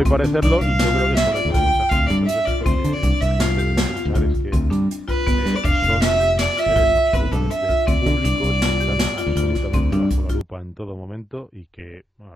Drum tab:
HH |xxxxxxxxxxxxxx|xxxxxxxxxxxxxx|xxxxxxxxxxxxxx|xxxxxxxxxxxxxx|
SD |-o--o-o-o-----|----o-o-------|-o--o-o-------|-o--o-o--o----|
BD |o-o-----ooo--o|o-o-----ooo--o|o-o-----ooo--o|oo-------oo-oo|